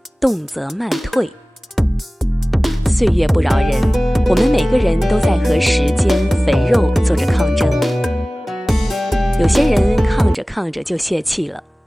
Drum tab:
CC |------------------------------------------------|------------------------------------------------|------------------------------------------------|------------------------------------------------|
HH |x-----o-----x-----x-----x-----x-----------x-x-x-|x-----o-----x-----x-----x-----x-----------x-----|x-----o-----x-----x-----x-----x-----------x-----|x-----o-----x-----x-----x-----x-----------x-----|
SD |------------------------o-----r-----------------|------------------------o-----------------------|------------------------o-----------------------|------------------------o-----------------------|
BD |------------------------------------------------|o--------------------o--------o-----o-----o-----|o--------o--------o-----------------------------|o--------------------o--------o-----o-----o-----|

CC |------------------------------------------------|x-----------------------------------------------|
HH |x-----o-----x-----x-----x-----x-----------------|x-----o-----x-----x-----x-----x-----------x-----|
SD |------------------------o-----r-----------------|------------------------o-----------------------|
BD |o--------o--------o-----------------------------|o--------------------o--------o-----o-----o-----|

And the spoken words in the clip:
动则慢退。岁月不饶人，我们每个人都在和时间、肥肉做着抗争。有些人抗着抗着就泄气了，